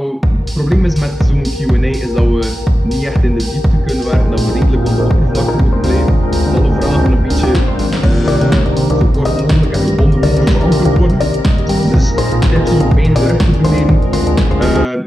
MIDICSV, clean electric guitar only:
0, 0, Header, 1, 3, 480
1, 0, Start_track
1, 0, Key_signature, -3, "minor"
1, 0, Tempo, 487805
1, 226, Time_signature, 4, 2, 24, 8
1, 14612, End_track
2, 0, Start_track
2, 0, Title_t, "Clean electric guitar"
2, 0, Program_c, 0, 27
2, 4061, Note_on_c, 0, 63, 102
2, 4067, Note_on_c, 0, 68, 94
2, 4071, Note_on_c, 0, 72, 100
2, 4438, Note_off_c, 0, 63, 0
2, 4438, Note_off_c, 0, 68, 0
2, 4439, Note_off_c, 0, 72, 0
2, 5397, Note_on_c, 0, 70, 94
2, 5399, Note_on_c, 0, 68, 80
2, 5402, Note_on_c, 0, 63, 74
2, 5505, Note_off_c, 0, 63, 0
2, 5506, Note_off_c, 0, 68, 0
2, 5506, Note_off_c, 0, 70, 0
2, 5635, Note_on_c, 0, 72, 97
2, 5638, Note_on_c, 0, 68, 75
2, 5641, Note_on_c, 0, 63, 69
2, 5734, Note_off_c, 0, 72, 0
2, 5742, Note_off_c, 0, 68, 0
2, 5742, Note_on_c, 0, 72, 98
2, 5744, Note_off_c, 0, 63, 0
2, 5746, Note_on_c, 0, 65, 73
2, 5749, Note_on_c, 0, 62, 74
2, 6517, Note_off_c, 0, 62, 0
2, 6518, Note_off_c, 0, 65, 0
2, 6519, Note_off_c, 0, 72, 0
2, 7314, Note_on_c, 0, 67, 95
2, 7319, Note_on_c, 0, 65, 71
2, 7321, Note_on_c, 0, 62, 77
2, 7424, Note_off_c, 0, 62, 0
2, 7425, Note_off_c, 0, 65, 0
2, 7426, Note_off_c, 0, 67, 0
2, 7558, Note_on_c, 0, 72, 101
2, 7560, Note_on_c, 0, 65, 71
2, 7562, Note_on_c, 0, 62, 74
2, 7732, Note_off_c, 0, 62, 0
2, 7732, Note_off_c, 0, 65, 0
2, 7733, Note_off_c, 0, 72, 0
2, 8145, Note_on_c, 0, 74, 116
2, 8148, Note_on_c, 0, 70, 93
2, 8149, Note_on_c, 0, 63, 80
2, 8331, Note_off_c, 0, 63, 0
2, 8333, Note_off_c, 0, 70, 0
2, 8333, Note_off_c, 0, 74, 0
2, 8519, Note_on_c, 0, 74, 90
2, 8523, Note_on_c, 0, 70, 69
2, 8527, Note_on_c, 0, 63, 67
2, 8626, Note_off_c, 0, 63, 0
2, 8627, Note_off_c, 0, 70, 0
2, 8628, Note_off_c, 0, 74, 0
2, 9106, Note_on_c, 0, 75, 123
2, 9109, Note_on_c, 0, 70, 97
2, 9110, Note_on_c, 0, 63, 103
2, 9238, Note_off_c, 0, 63, 0
2, 9239, Note_off_c, 0, 70, 0
2, 9240, Note_off_c, 0, 75, 0
2, 10067, Note_on_c, 0, 74, 119
2, 10070, Note_on_c, 0, 70, 96
2, 10073, Note_on_c, 0, 63, 98
2, 10253, Note_off_c, 0, 63, 0
2, 10254, Note_off_c, 0, 70, 0
2, 10254, Note_off_c, 0, 74, 0
2, 10440, Note_on_c, 0, 74, 85
2, 10442, Note_on_c, 0, 70, 77
2, 10446, Note_on_c, 0, 63, 76
2, 10547, Note_off_c, 0, 63, 0
2, 10547, Note_off_c, 0, 70, 0
2, 10548, Note_off_c, 0, 74, 0
2, 11025, Note_on_c, 0, 74, 126
2, 11027, Note_off_c, 0, 74, 0
2, 11027, Note_on_c, 0, 74, 71
2, 11032, Note_on_c, 0, 70, 94
2, 11034, Note_on_c, 0, 63, 104
2, 11047, Note_off_c, 0, 74, 0
2, 11159, Note_off_c, 0, 63, 0
2, 11159, Note_off_c, 0, 70, 0
2, 11276, Note_on_c, 0, 75, 64
2, 11490, Note_off_c, 0, 75, 0
2, 11506, Note_on_c, 0, 79, 75
2, 11729, Note_off_c, 0, 79, 0
2, 11985, Note_on_c, 0, 72, 118
2, 11989, Note_on_c, 0, 68, 95
2, 11991, Note_on_c, 0, 63, 104
2, 12172, Note_off_c, 0, 63, 0
2, 12173, Note_off_c, 0, 68, 0
2, 12173, Note_off_c, 0, 72, 0
2, 12357, Note_on_c, 0, 72, 83
2, 12361, Note_on_c, 0, 68, 66
2, 12364, Note_on_c, 0, 63, 68
2, 12466, Note_off_c, 0, 63, 0
2, 12466, Note_off_c, 0, 68, 0
2, 12467, Note_off_c, 0, 72, 0
2, 12947, Note_on_c, 0, 74, 124
2, 12949, Note_on_c, 0, 68, 99
2, 12952, Note_on_c, 0, 63, 104
2, 13079, Note_off_c, 0, 63, 0
2, 13079, Note_off_c, 0, 68, 0
2, 13080, Note_off_c, 0, 74, 0
2, 13426, Note_on_c, 0, 72, 97
2, 13430, Note_on_c, 0, 65, 77
2, 13431, Note_on_c, 0, 62, 76
2, 13821, Note_off_c, 0, 62, 0
2, 13821, Note_off_c, 0, 65, 0
2, 13822, Note_off_c, 0, 72, 0
2, 13905, Note_on_c, 0, 72, 126
2, 13908, Note_on_c, 0, 65, 90
2, 13911, Note_on_c, 0, 62, 100
2, 14092, Note_off_c, 0, 62, 0
2, 14092, Note_off_c, 0, 65, 0
2, 14093, Note_off_c, 0, 72, 0
2, 14278, Note_on_c, 0, 72, 92
2, 14281, Note_on_c, 0, 65, 77
2, 14284, Note_on_c, 0, 62, 74
2, 14386, Note_off_c, 0, 62, 0
2, 14386, Note_off_c, 0, 65, 0
2, 14387, Note_off_c, 0, 72, 0
2, 14612, End_track
3, 0, Start_track
3, 0, Title_t, "Muted clean electric guitar strokes"
3, 4783, Note_on_c, 9, 29, 29
3, 4881, Note_off_c, 9, 29, 0
3, 5022, Note_on_c, 9, 29, 77
3, 5121, Note_off_c, 9, 29, 0
3, 5153, Note_on_c, 9, 29, 34
3, 5251, Note_off_c, 9, 29, 0
3, 5262, Note_on_c, 9, 29, 31
3, 5361, Note_off_c, 9, 29, 0
3, 6703, Note_on_c, 9, 29, 30
3, 6802, Note_off_c, 9, 29, 0
3, 6942, Note_on_c, 9, 29, 84
3, 7040, Note_off_c, 9, 29, 0
3, 7075, Note_on_c, 9, 29, 33
3, 7173, Note_off_c, 9, 29, 0
3, 7181, Note_on_c, 9, 29, 32
3, 7279, Note_off_c, 9, 29, 0
3, 8757, Note_on_c, 9, 29, 84
3, 8856, Note_off_c, 9, 29, 0
3, 8865, Note_on_c, 9, 29, 30
3, 8963, Note_off_c, 9, 29, 0
3, 9343, Note_on_c, 9, 29, 31
3, 9441, Note_off_c, 9, 29, 0
3, 10679, Note_on_c, 9, 29, 79
3, 10777, Note_off_c, 9, 29, 0
3, 10786, Note_on_c, 9, 29, 31
3, 10884, Note_off_c, 9, 29, 0
3, 11263, Note_on_c, 9, 29, 33
3, 11361, Note_off_c, 9, 29, 0
3, 12597, Note_on_c, 9, 29, 84
3, 12695, Note_off_c, 9, 29, 0
3, 12704, Note_on_c, 9, 29, 32
3, 12803, Note_off_c, 9, 29, 0
3, 14517, Note_on_c, 9, 29, 79
3, 14612, Note_off_c, 9, 29, 0
3, 14612, End_track
0, 0, End_of_file